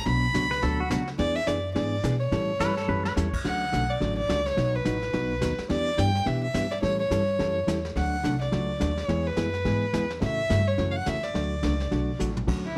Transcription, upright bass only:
0.06 0.34 B1 loud
0.34 0.62 C#2 medium
0.63 0.90 D2 medium
0.91 1.18 C#2 medium
1.19 1.46 E2 medium
1.47 1.75 F#2 medium
1.76 2.03 G#2 medium
2.03 2.31 B2 medium
2.32 2.59 A2 medium
2.60 2.87 G2 medium
2.89 3.16 F#2 medium
3.17 3.44 E2 medium
3.45 3.72 D2 medium
3.74 4.01 B1 medium
4.01 4.28 A1 medium
4.30 4.57 C#2 medium
4.57 4.85 B1 medium
4.86 5.13 A1 medium
5.14 5.41 B1 medium
5.42 5.58 D#2 medium
5.59 muted upright bass stroke soft
5.70 5.97 E2 medium
5.98 6.26 G2 medium
6.27 6.54 B2 medium
6.54 6.82 G2 medium
6.83 7.10 A2 medium
7.11 7.38 G2 medium
7.39 7.67 F#2 medium
7.67 7.95 E2 medium
7.96 8.23 D2 medium
8.24 8.52 C2 medium
8.53 8.80 C#2 medium
8.81 9.08 D#2 loud
9.09 9.36 E2 medium
9.37 9.64 F#2 medium
9.65 9.93 G#2 medium
9.94 10.21 E2 medium
10.22 10.49 A2 medium
10.51 10.78 G2 medium
10.78 11.06 F#2 medium
11.07 11.34 E2 medium
11.35 11.62 D2 medium
11.63 11.91 C#2 medium
11.92 12.19 B1 medium
12.20 12.47 A1 medium
12.48 12.75 D2 medium

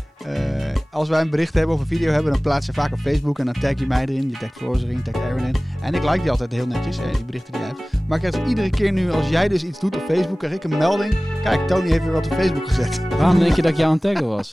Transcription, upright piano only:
0.35 0.55 C#4 medium
0.35 0.56 F#4 medium
0.35 0.56 A4 medium
0.35 0.56 C#5 medium
0.59 0.73 C#4 medium
0.59 0.73 F#4 medium
0.59 0.73 A4 medium
0.59 0.73 C#5 medium
1.15 1.35 C#4 medium
1.15 1.35 F#4 medium
1.15 1.35 A4 medium
1.15 1.36 C#5 medium
1.94 2.15 D4 medium
1.94 2.15 G#4 medium
1.94 2.15 B4 medium
1.94 2.16 D5 medium
2.74 2.95 D4 medium
2.74 2.95 G#4 medium
2.74 2.95 B4 medium
2.74 2.95 D5 loud
3.54 3.74 D4 medium
3.54 3.75 G#4 medium
3.54 3.75 B4 medium
3.54 3.75 D5 medium
3.78 3.92 D4 medium
3.78 3.92 G#4 medium
3.78 3.92 B4 medium
3.78 3.92 D5 medium
4.18 4.25 B4 soft
4.18 4.25 D5 soft
4.34 4.54 D4 medium
4.34 4.55 G#4 medium
4.34 4.55 B4 medium
4.34 4.55 D5 loud
5.14 5.34 C#4 medium
5.14 5.34 F#4 medium
5.14 5.35 A4 medium
5.14 5.35 C#5 medium
5.94 6.14 C#4 medium
5.94 6.14 F#4 medium
5.94 6.14 A4 medium
5.94 6.15 C#5 medium
6.74 6.94 C#4 medium
6.74 6.94 F#4 medium
6.74 6.94 A4 medium
6.74 6.95 C#5 medium
6.97 7.11 C#4 medium
6.97 7.11 F#4 medium
6.97 7.11 A4 medium
6.97 7.12 C#5 medium
7.53 7.74 C#4 medium
7.53 7.74 F#4 medium
7.53 7.74 A4 medium
7.53 7.74 C#5 medium
8.33 8.53 D4 medium
8.33 8.54 G#4 medium
8.33 8.54 B4 medium
8.33 8.54 D5 medium
9.13 9.33 D4 loud
9.13 9.33 G#4 medium
9.13 9.33 B4 medium
9.13 9.34 D5 loud
9.92 10.13 D4 medium
9.92 10.13 G#4 medium
9.92 10.13 B4 medium
9.92 10.13 D5 medium
10.16 10.30 D4 medium
10.16 10.30 G#4 medium
10.16 10.30 B4 medium
10.16 10.30 D5 medium
10.57 10.63 B4 soft
10.57 10.63 D5 soft
10.72 10.92 D4 medium
10.72 10.92 G#4 medium
10.72 10.93 B4 medium
10.72 10.93 D5 medium
11.51 11.72 C#4 medium
11.51 11.72 F#4 medium
11.51 11.72 A4 medium
11.51 11.73 C#5 loud
12.31 12.51 C#4 loud
12.31 12.52 F#4 medium
12.31 12.52 A4 medium
12.31 12.52 C#5 loud
13.11 13.31 C#4 medium
13.11 13.31 F#4 medium
13.11 13.31 A4 medium
13.11 13.32 C#5 medium

